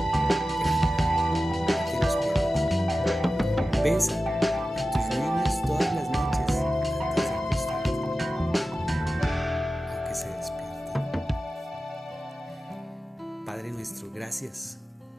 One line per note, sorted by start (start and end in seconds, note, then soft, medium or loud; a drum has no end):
0.00 0.98 E3 medium
0.00 0.99 E4 medium
0.00 0.99 G4 medium
0.00 3.69 B4 medium
0.00 1.00 D5 medium
0.00 1.01 F#5 medium
0.00 0.71 G5 medium
0.00 0.66 A5 loud
0.00 3.69 B5 medium
0.13 0.27 D2 loud
0.13 0.28 B3 medium
0.13 0.29 D4 medium
0.13 0.29 G4 medium
0.13 closed hi-hat medium
0.29 0.51 B3 medium
0.29 0.52 D4 medium
0.29 0.52 G4 medium
0.29 snare loud
0.29 closed hi-hat loud
0.29 muted conga soft
0.49 closed hi-hat medium
0.49 high conga medium
0.64 0.92 D#2 medium
0.64 1.36 A5 loud
0.64 muted clean electric guitar stroke soft
0.64 snare soft
0.64 open hi-hat medium
0.64 low conga medium
0.82 0.97 B3 soft
0.82 0.98 D4 medium
0.82 0.97 G4 medium
0.82 kick loud
0.82 closed hi-hat medium
0.82 high conga medium
0.98 2.16 E2 loud
0.98 1.26 E3 medium
0.98 1.30 B3 medium
0.98 1.30 D4 medium
0.98 1.26 E4 medium
0.98 1.27 G4 medium
0.98 1.31 G4 medium
0.98 1.27 D5 medium
0.98 1.27 F#5 medium
0.98 kick loud
0.98 closed hi-hat medium
0.98 low conga medium
1.17 closed hi-hat soft
1.31 2.14 E3 medium
1.31 2.14 E4 medium
1.31 2.15 G4 medium
1.31 2.15 D5 medium
1.31 1.40 F5 medium
1.31 closed hi-hat medium
1.31 high conga medium
1.37 1.67 G5 medium
1.37 2.19 G5 medium
1.51 muted clean electric guitar stroke soft
1.51 closed hi-hat soft
1.51 high conga medium
1.67 1.89 B3 medium
1.67 1.85 D4 medium
1.67 1.85 A4 medium
1.67 2.04 E5 loud
1.67 snare loud
1.67 closed hi-hat loud
1.86 muted clean electric guitar stroke soft
1.86 closed hi-hat soft
2.01 2.19 B3 medium
2.01 2.19 D4 medium
2.01 2.19 G4 medium
2.01 kick loud
2.01 closed hi-hat medium
2.01 high conga medium
2.01 low conga medium
2.06 2.13 D5 medium
2.20 muted clean electric guitar stroke soft
2.20 closed hi-hat soft
2.24 2.30 D5 medium
2.34 3.43 E3 medium
2.34 3.44 E4 medium
2.34 3.44 G4 medium
2.34 3.44 D5 medium
2.34 3.45 F#5 medium
2.34 muted clean electric guitar stroke soft
2.34 kick medium
2.34 closed hi-hat medium
2.34 muted conga soft
2.40 3.37 E5 medium
2.54 2.67 D2 medium
2.54 muted clean electric guitar stroke soft
2.54 closed hi-hat medium
2.54 muted conga soft
2.70 2.89 F#2 medium
2.70 closed hi-hat medium
2.70 high conga medium
2.88 3.24 E2 loud
2.88 3.03 B3 medium
2.88 3.04 D4 medium
2.88 3.05 G4 medium
2.88 closed hi-hat medium
3.01 3.26 B3 medium
3.01 3.26 D4 medium
3.01 3.06 C5 medium
3.01 muted conga soft
3.06 3.27 G4 medium
3.06 3.41 B4 medium
3.06 snare medium
3.23 3.36 D2 medium
3.23 high tom medium
3.23 high conga medium
3.39 3.67 G#1 loud
3.39 3.54 C5 medium
3.39 muted clean electric guitar stroke soft
3.39 mid tom loud
3.39 low conga medium
3.57 3.73 B3 soft
3.57 3.73 D4 soft
3.57 3.72 G4 medium
3.57 floor tom medium
3.57 high conga medium
3.71 4.91 A1 loud
3.71 4.81 A3 medium
3.71 3.95 C4 medium
3.71 4.81 E4 medium
3.71 3.95 E4 medium
3.71 4.82 G4 medium
3.71 6.44 A4 medium
3.71 4.82 B4 medium
3.71 4.82 C5 medium
3.71 3.75 E5 medium
3.71 6.44 A5 medium
3.71 kick loud
3.71 closed hi-hat medium
3.71 low conga medium
3.75 3.96 G4 medium
3.75 3.91 D5 loud
3.92 muted conga soft
4.08 4.80 E5 medium
4.08 muted clean electric guitar stroke soft
4.08 closed hi-hat medium
4.08 high conga medium
4.26 4.41 C4 soft
4.26 4.41 E4 medium
4.26 4.41 G4 medium
4.26 high conga medium
4.42 4.64 C4 medium
4.42 4.64 E4 medium
4.42 4.65 G4 medium
4.42 snare loud
4.42 closed hi-hat medium
4.61 muted conga soft
4.76 muted clean electric guitar stroke soft
4.76 closed hi-hat medium
4.76 high conga medium
4.76 low conga medium
4.80 5.13 G5 loud
4.95 5.09 C4 soft
4.95 5.10 E4 medium
4.95 5.10 A4 medium
4.95 kick medium
5.10 6.19 A3 medium
5.10 5.42 C4 medium
5.10 6.19 E4 medium
5.10 5.43 E4 medium
5.10 6.20 G4 medium
5.10 5.43 G4 medium
5.10 6.20 B4 medium
5.10 6.20 C5 medium
5.10 closed hi-hat medium
5.10 muted conga soft
5.14 5.83 G5 loud
5.30 muted conga soft
5.45 muted fingered electric bass stroke soft
5.45 muted clean electric guitar stroke soft
5.45 kick medium
5.45 closed hi-hat medium
5.45 high conga medium
5.63 5.76 C2 medium
5.63 muted clean electric guitar stroke soft
5.79 muted clean electric guitar stroke soft
5.79 snare loud
5.79 closed hi-hat medium
5.79 muted conga soft
5.84 6.47 F#5 medium
5.97 muted clean electric guitar stroke soft
5.97 muted conga soft
5.97 high conga medium
6.13 6.42 C#2 loud
6.13 6.31 C4 medium
6.13 6.31 E4 medium
6.13 6.31 G4 medium
6.13 kick medium
6.13 closed hi-hat medium
6.13 low conga medium
6.32 6.46 C4 medium
6.32 6.47 E4 soft
6.32 6.47 A4 medium
6.32 kick medium
6.32 high conga medium
6.47 7.66 D2 medium
6.47 7.57 B2 medium
6.47 7.56 D3 medium
6.47 7.57 A3 medium
6.47 6.69 C4 medium
6.47 7.57 E4 medium
6.47 6.70 F#4 medium
6.47 7.58 F#4 medium
6.47 6.70 B4 medium
6.47 6.56 B4 medium
6.47 8.50 C5 medium
6.47 8.50 C6 medium
6.47 kick loud
6.47 closed hi-hat medium
6.47 muted conga soft
6.47 low conga medium
6.52 8.53 E5 medium
6.56 7.61 C5 medium
6.67 muted conga soft
6.82 muted clean electric guitar stroke soft
6.82 closed hi-hat medium
6.82 high conga medium
7.00 7.15 C4 medium
7.00 7.16 F#4 medium
7.00 7.16 B4 medium
7.00 high conga medium
7.16 7.38 C4 medium
7.16 7.39 F#4 medium
7.16 7.39 B4 medium
7.16 snare loud
7.16 closed hi-hat medium
7.16 muted conga soft
7.51 muted clean electric guitar stroke soft
7.51 kick medium
7.51 closed hi-hat medium
7.51 high conga medium
7.51 low conga medium
7.69 7.85 C4 medium
7.69 7.85 F#4 medium
7.69 7.84 C5 medium
7.85 8.95 B2 medium
7.85 8.94 D3 medium
7.85 8.94 A3 medium
7.85 8.95 E4 medium
7.85 8.95 F#4 medium
7.85 8.95 C5 medium
7.85 kick medium
7.85 closed hi-hat medium
8.03 muted clean electric guitar stroke medium
8.03 muted conga soft
8.19 8.41 C4 medium
8.19 8.38 F#4 medium
8.19 8.36 B4 medium
8.19 muted fingered electric bass stroke soft
8.19 closed hi-hat medium
8.19 high conga medium
8.38 8.52 E2 medium
8.38 muted clean electric guitar stroke soft
8.53 9.22 A4 medium
8.53 9.22 A5 medium
8.53 muted clean electric guitar stroke soft
8.53 snare loud
8.53 closed hi-hat loud
8.53 muted conga soft
8.72 muted clean electric guitar stroke soft
8.72 muted conga soft
8.72 high conga medium
8.88 9.17 D#2 medium
8.88 9.06 C4 medium
8.88 9.06 F#4 medium
8.88 9.06 B4 medium
8.88 closed hi-hat medium
8.88 low conga medium
9.06 9.23 C4 soft
9.06 9.22 F#4 soft
9.06 9.22 C5 medium
9.06 closed hi-hat medium
9.06 high conga medium
9.17 13.22 E3 medium
9.17 13.25 D4 medium
9.21 13.28 E1 medium
9.21 13.30 A3 medium
9.21 13.33 D4 medium
9.21 13.28 G4 medium
9.21 12.74 D5 medium
9.21 12.74 F#5 medium
9.21 12.75 A5 medium
9.21 kick loud
9.21 crash medium
9.21 high conga medium
9.26 13.35 G4 medium
9.26 13.31 A4 medium
9.26 13.31 E5 medium
9.26 13.34 F#5 medium
10.95 mid tom medium
11.14 floor tom medium
11.29 kick medium